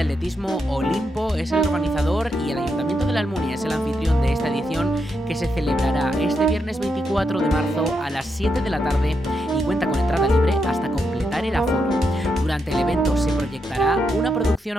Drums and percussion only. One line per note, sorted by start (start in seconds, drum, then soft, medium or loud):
0.24 ride medium
0.47 snare soft
0.59 ride medium
0.93 hi-hat pedal medium
0.93 ride medium
1.17 ride soft
1.29 ride medium
1.63 hi-hat pedal medium
1.63 ride medium
1.86 kick medium
1.86 ride soft
1.98 hi-hat pedal medium
1.98 ride medium
2.21 ride soft
2.32 ride medium
2.67 hi-hat pedal soft
2.67 ride medium
2.89 ride soft
3.01 ride medium
3.36 ride medium
3.70 hi-hat pedal medium
3.70 ride medium
3.93 ride soft
4.05 hi-hat pedal soft
4.05 ride medium
4.27 kick medium
4.27 ride soft
4.40 ride medium
4.74 hi-hat pedal medium
4.74 ride medium
4.97 ride soft
5.09 ride medium
5.44 ride medium
5.79 hi-hat pedal medium
5.79 ride medium
6.01 ride soft
6.13 hi-hat pedal soft
6.13 ride medium
6.36 ride medium
6.48 ride medium
6.82 hi-hat pedal medium
6.82 ride medium
7.05 snare soft
7.05 ride soft
7.16 high tom soft
7.28 mid tom medium
7.39 mid tom medium
7.51 kick medium
7.51 crash medium
7.86 hi-hat pedal soft
7.86 ride medium
8.09 snare soft
8.09 ride soft
8.21 hi-hat pedal medium
8.21 ride medium
8.44 kick medium
8.55 ride medium
8.90 hi-hat pedal medium
8.90 ride medium
9.12 ride soft
9.24 ride medium
9.47 snare soft
9.60 ride medium
9.94 hi-hat pedal medium
9.94 ride medium
10.17 ride medium
10.29 hi-hat pedal medium
10.51 ride medium
10.63 ride medium
10.98 hi-hat pedal medium
10.98 ride medium
11.20 kick medium
11.20 ride soft
11.32 snare soft
11.32 ride medium
11.55 kick medium
11.67 ride medium
11.90 snare soft
12.01 hi-hat pedal medium
12.01 ride medium
12.24 kick medium
12.24 ride soft
12.36 hi-hat pedal medium
12.36 ride medium
12.59 ride soft
12.71 snare soft
12.71 ride medium
12.93 kick medium
13.05 hi-hat pedal medium
13.05 ride medium
13.28 snare soft
13.28 ride medium
13.39 ride medium
13.63 snare soft
13.63 ride medium
13.75 ride medium
14.09 hi-hat pedal medium
14.09 ride medium
14.44 hi-hat pedal medium
14.44 ride medium